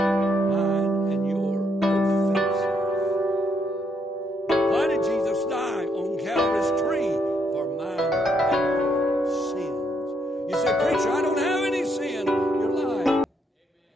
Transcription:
0.00 1.78 G3 medium
0.00 1.78 E4 medium
0.00 1.78 G4 medium
0.00 1.79 B4 medium
0.00 1.79 D5 medium
1.82 2.36 G3 medium
1.82 2.36 E4 medium
1.82 2.34 G4 medium
1.82 2.35 B4 soft
1.82 2.36 D5 medium
2.35 4.46 F#4 medium
2.35 4.46 G4 medium
2.35 4.47 B4 medium
2.35 4.47 D5 medium
4.49 6.34 E4 medium
4.49 6.34 G4 medium
4.49 6.34 A4 medium
4.49 6.35 C#5 medium
6.36 8.47 E4 medium
6.36 8.48 G4 medium
6.36 7.95 B4 medium
6.36 7.96 D5 medium
7.98 8.12 B4 medium
7.98 8.11 E5 medium
8.12 8.25 C#5 medium
8.12 8.25 F#5 medium
8.26 8.39 D5 medium
8.26 8.38 G5 medium
8.39 8.52 B4 soft
8.39 8.64 E5 medium
8.52 10.62 D4 medium
8.52 10.62 F#4 medium
8.52 10.36 B4 medium
8.52 10.37 C#5 medium
10.53 10.66 B4 medium
10.53 10.66 E5 medium
10.66 10.79 C#5 medium
10.66 10.79 F#5 medium
10.80 11.06 A4 soft
10.80 11.05 D5 medium
10.92 12.24 D4 medium
10.92 12.24 F#4 medium
10.92 12.25 G4 medium
10.92 12.25 B4 medium
12.26 13.07 D4 medium
12.26 13.07 F#4 soft
12.26 13.06 G4 soft
12.26 13.08 B4 medium
13.06 13.24 C#4 medium
13.06 13.24 E4 medium
13.06 13.24 G4 medium
13.06 13.24 A4 medium

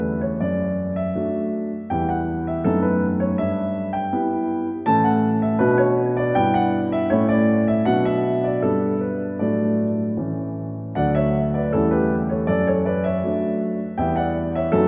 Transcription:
0.00 0.37 E2 soft
0.00 0.35 G3 soft
0.00 0.35 A3 soft
0.00 0.36 C#4 soft
0.00 0.20 B4 medium
0.21 0.40 C#5 medium
0.41 1.13 F#2 soft
0.41 0.92 D5 medium
0.96 1.90 E5 medium
1.15 1.69 F#3 soft
1.15 1.69 A3 soft
1.15 1.69 D4 soft
1.90 2.63 E2 medium
1.90 2.61 G3 soft
1.90 2.61 B3 soft
1.90 2.62 E4 soft
1.90 2.09 G5 medium
2.09 2.46 F#5 medium
2.47 2.65 E5 medium
2.64 3.36 F#2 medium
2.64 3.35 A3 soft
2.64 3.35 B3 soft
2.64 3.35 D#4 soft
2.64 2.83 A4 medium
2.82 3.05 B4 medium
3.20 3.38 C#5 medium
3.38 4.11 G2 medium
3.38 3.94 E5 medium
3.93 4.86 G5 medium
4.13 4.66 G3 soft
4.13 4.66 B3 soft
4.13 4.66 E4 soft
4.86 5.59 A2 medium
4.86 5.57 E3 soft
4.86 5.57 C#4 soft
4.86 5.58 A4 soft
4.86 5.05 A5 loud
5.04 5.27 F#5 medium
5.42 5.61 E5 medium
5.59 6.33 B2 medium
5.59 6.32 B3 soft
5.59 6.32 D4 soft
5.59 6.32 F#4 soft
5.59 5.79 B4 medium
5.78 6.01 C#5 medium
6.17 6.36 D5 medium
6.35 7.09 G2 medium
6.35 7.07 B3 soft
6.35 7.08 D4 soft
6.35 7.08 E4 soft
6.35 6.55 G5 loud
6.54 6.88 F#5 medium
6.92 7.11 E5 medium
7.10 7.84 A2 medium
7.10 7.82 A3 soft
7.10 7.83 C#4 soft
7.10 7.83 E4 soft
7.10 7.29 C#5 medium
7.29 7.67 D5 medium
7.68 7.87 E5 medium
7.85 8.60 B2 medium
7.85 8.59 F#3 soft
7.85 8.59 B3 soft
7.85 8.59 D4 soft
7.85 8.05 F#5 medium
8.05 8.43 E5 medium
8.44 8.63 D5 medium
8.62 9.39 G2 medium
8.62 9.37 G3 soft
8.62 9.37 B3 soft
8.62 9.38 D4 soft
8.62 8.97 A4 medium
9.01 9.40 B4 medium
9.39 10.16 A2 soft
9.39 10.14 F#3 soft
9.39 10.14 A3 soft
9.39 10.15 D4 soft
9.39 9.86 D5 medium
10.17 10.94 A2 soft
10.17 10.92 E3 soft
10.17 10.92 A3 soft
10.17 10.93 C#4 soft
10.95 11.71 D2 soft
10.95 11.69 F#3 soft
10.95 11.69 A3 soft
10.95 11.69 D4 soft
10.95 11.14 D5 medium
10.95 11.15 F#5 medium
11.15 11.51 C#5 medium
11.15 11.38 E5 medium
11.54 11.72 B4 soft
11.54 11.73 D5 medium
11.73 12.46 E2 medium
11.73 12.45 G3 soft
11.73 12.45 A3 soft
11.73 12.45 C#4 soft
11.73 11.91 E4 medium
11.73 11.92 A4 medium
11.91 12.27 G4 medium
11.91 12.14 B4 medium
12.30 12.47 A4 soft
12.30 12.48 C#5 medium
12.47 13.21 F#2 medium
12.47 12.66 A4 medium
12.47 12.66 D5 medium
12.67 12.85 A4 soft
12.67 12.86 C#5 medium
12.85 13.03 B4 medium
12.85 13.04 D5 medium
13.04 13.95 C#5 medium
13.04 13.97 E5 medium
13.24 13.77 F#3 soft
13.24 13.78 A3 soft
13.24 13.78 D4 soft
13.98 14.70 E2 medium
13.98 14.68 G3 soft
13.98 14.69 B3 soft
13.98 14.69 E4 soft
13.98 14.16 E5 medium
13.98 14.17 G5 medium
14.16 14.51 D5 medium
14.16 14.38 F#5 medium
14.55 14.72 C#5 soft
14.55 14.73 E5 medium
14.72 14.87 F#2 medium
14.72 14.87 A3 soft
14.72 14.87 B3 soft
14.72 14.87 D#4 soft
14.72 14.87 F#4 medium
14.72 14.87 A4 medium

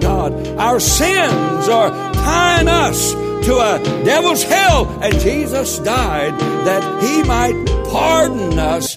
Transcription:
0.00 2.11 C2 medium
0.00 1.26 C3 soft
0.00 2.55 F3 soft
0.00 2.55 A3 soft
0.00 2.53 C4 soft
0.00 0.96 D#4 medium
0.00 2.55 D#4 soft
0.00 0.97 F4 soft
0.00 2.53 G4 soft
0.00 0.97 G4 medium
0.00 0.98 A4 medium
0.00 kick medium
0.00 closed hi-hat medium
0.07 0.89 D#4 medium
0.45 closed hi-hat soft
0.87 2.12 G4 medium
0.87 kick medium
0.87 closed hi-hat soft
1.27 2.23 D#4 medium
1.27 2.24 F4 soft
1.27 2.24 G4 medium
1.27 2.25 C5 medium
1.27 snare medium
1.27 closed hi-hat medium
1.72 closed hi-hat soft
2.14 2.53 A1 medium
2.14 2.61 G4 medium
2.14 kick medium
2.14 closed hi-hat medium
2.55 4.66 A#1 medium
2.55 3.80 A#2 soft
2.55 5.09 F3 soft
2.55 5.09 G#3 soft
2.55 5.09 A#3 soft
2.55 2.62 D4 soft
2.55 5.10 D#4 soft
2.55 3.51 F4 medium
2.55 3.51 G#4 medium
2.55 5.09 G#4 medium
2.55 3.52 A#4 medium
2.55 kick medium
2.55 closed hi-hat medium
2.60 3.54 D#4 medium
2.60 4.71 G#4 medium
2.99 closed hi-hat soft
3.42 kick medium
3.42 closed hi-hat soft
3.83 4.78 D#4 medium
3.83 4.79 F4 medium
3.83 4.79 G#4 medium
3.83 4.80 C5 medium
3.83 snare medium
3.83 closed hi-hat medium
4.27 4.67 F5 soft
4.27 closed hi-hat soft
4.69 5.08 D2 medium
4.69 5.09 C6 medium
4.69 kick medium
4.69 closed hi-hat medium
5.11 7.21 D#2 medium
5.11 8.86 D#3 soft
5.11 6.36 D#3 soft
5.11 7.64 G3 soft
5.11 8.86 A#3 soft
5.11 6.06 D#4 medium
5.11 5.93 D#4 medium
5.11 7.64 F4 medium
5.11 6.06 F4 medium
5.11 6.07 G4 medium
5.11 7.64 D5 soft
5.11 6.07 D5 medium
5.11 kick medium
5.11 closed hi-hat medium
5.55 closed hi-hat soft
5.96 7.26 G4 medium
5.96 kick medium
5.96 closed hi-hat soft
6.37 7.32 D#4 medium
6.37 7.33 F4 soft
6.37 7.33 G4 medium
6.37 7.34 A#4 medium
6.37 closed hi-hat medium
6.42 snare medium
6.82 closed hi-hat soft
7.24 7.63 G1 medium
7.24 7.65 F4 medium
7.24 kick medium
7.24 closed hi-hat medium
7.63 8.86 G#1 medium
7.63 8.86 G#2 soft
7.63 8.86 G#3 soft
7.63 8.59 C4 medium
7.63 8.86 C4 soft
7.63 8.86 C4 medium
7.63 8.60 G4 medium
7.63 8.61 G#4 medium
7.63 8.86 G5 medium
7.63 kick medium
7.63 closed hi-hat medium
7.67 8.61 A#4 medium
8.10 closed hi-hat soft
8.51 kick medium
8.51 closed hi-hat soft

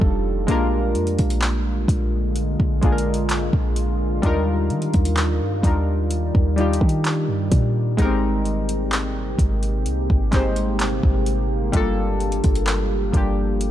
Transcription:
0.00 0.46 F1 medium
0.00 0.34 G3 medium
0.00 0.44 G3 medium
0.00 0.35 D4 medium
0.00 0.35 D#4 medium
0.00 0.36 F4 medium
0.00 0.44 G4 medium
0.00 0.40 A4 loud
0.00 kick medium
0.47 0.97 A#1 medium
0.47 4.19 D3 medium
0.47 2.08 G#3 loud
0.47 4.19 G#3 medium
0.47 2.34 A#3 medium
0.47 2.09 A#3 medium
0.47 2.10 D4 loud
0.47 6.07 F4 medium
0.47 2.10 F4 medium
0.47 kick loud
0.47 closed hi-hat medium
0.51 2.11 A#4 loud
0.95 1.17 F2 medium
0.95 closed hi-hat soft
1.07 closed hi-hat medium
1.19 1.86 A#1 loud
1.19 kick medium
1.19 closed hi-hat medium
1.30 closed hi-hat medium
1.42 clap loud
1.42 closed hi-hat medium
1.88 2.56 A#1 loud
1.88 kick medium
1.88 closed hi-hat medium
2.35 4.21 C4 medium
2.35 closed hi-hat medium
2.60 3.50 A#1 medium
2.60 kick medium
2.81 4.03 G#3 medium
2.81 4.03 A#3 medium
2.81 4.04 D4 medium
2.81 4.04 F4 medium
2.81 kick medium
2.81 closed hi-hat soft
2.86 2.91 G#4 medium
2.92 4.08 A#4 medium
2.98 closed hi-hat medium
3.14 closed hi-hat medium
3.29 clap loud
3.29 closed hi-hat medium
3.53 4.21 A#1 loud
3.53 kick medium
3.76 closed hi-hat medium
4.22 4.72 D#2 loud
4.22 7.94 D#3 medium
4.22 5.43 G3 loud
4.22 7.94 G3 medium
4.22 5.44 D4 medium
4.22 5.44 D#4 medium
4.22 5.45 F4 medium
4.22 7.94 D5 medium
4.22 kick loud
4.22 closed hi-hat medium
4.26 5.46 A#4 loud
4.70 4.92 D#3 loud
4.70 closed hi-hat soft
4.82 closed hi-hat soft
4.94 5.42 D#2 loud
4.94 kick medium
4.94 closed hi-hat medium
5.05 closed hi-hat medium
5.17 clap loud
5.17 closed hi-hat medium
5.41 5.63 G2 medium
5.62 6.31 D#2 loud
5.62 6.44 G3 medium
5.62 6.44 D4 medium
5.62 6.45 D#4 medium
5.62 6.45 F4 medium
5.62 kick medium
5.62 closed hi-hat medium
5.67 6.46 A#4 medium
6.10 13.70 G4 medium
6.10 closed hi-hat medium
6.35 6.80 D#2 loud
6.35 kick medium
6.56 7.78 G3 medium
6.56 7.78 D4 medium
6.56 7.79 D#4 medium
6.56 7.79 F4 medium
6.56 closed hi-hat soft
6.61 7.80 G4 medium
6.73 closed hi-hat medium
6.81 7.30 D#3 loud
6.81 kick medium
6.89 closed hi-hat medium
7.05 clap loud
7.05 closed hi-hat medium
7.28 7.50 G2 loud
7.52 7.97 A#2 loud
7.52 kick medium
7.52 closed hi-hat medium
7.97 9.35 G#1 loud
7.97 11.69 C3 medium
7.97 9.59 G#3 loud
7.97 11.69 G#3 medium
7.97 13.70 A#3 medium
7.97 8.05 B3 medium
7.97 9.60 D#4 medium
7.97 9.60 G4 medium
7.97 kick loud
7.97 closed hi-hat medium
8.02 9.62 C4 loud
8.02 9.61 A#4 loud
8.45 closed hi-hat soft
8.69 closed hi-hat medium
8.92 clap loud
8.92 closed hi-hat medium
9.39 9.88 G#1 loud
9.39 kick medium
9.39 closed hi-hat medium
9.63 closed hi-hat soft
9.86 10.08 C2 loud
9.86 closed hi-hat medium
10.10 11.00 G#1 loud
10.10 kick medium
10.31 11.53 G#3 medium
10.31 11.53 C4 medium
10.31 11.54 D#4 medium
10.31 11.54 G4 medium
10.31 kick medium
10.31 clap medium
10.31 closed hi-hat soft
10.36 11.55 C5 medium
10.56 closed hi-hat medium
10.80 clap loud
10.80 closed hi-hat medium
11.03 11.71 G#1 loud
11.03 kick medium
11.26 closed hi-hat medium
11.72 12.41 G1 loud
11.72 13.70 F3 medium
11.72 12.93 G3 medium
11.72 11.80 A3 medium
11.72 12.94 D4 medium
11.72 12.95 F4 medium
11.72 13.70 A4 medium
11.72 kick loud
11.72 closed hi-hat medium
11.77 12.97 A#3 medium
11.77 12.96 A4 loud
12.20 closed hi-hat soft
12.32 closed hi-hat medium
12.44 13.11 G1 loud
12.44 kick medium
12.44 closed hi-hat medium
12.55 closed hi-hat medium
12.67 clap loud
12.67 closed hi-hat medium
13.12 13.70 G1 loud
13.12 13.70 G3 medium
13.12 13.70 A#3 medium
13.12 13.70 D4 medium
13.12 13.70 F4 medium
13.12 kick medium
13.12 closed hi-hat medium
13.17 13.70 G4 medium
13.61 closed hi-hat medium

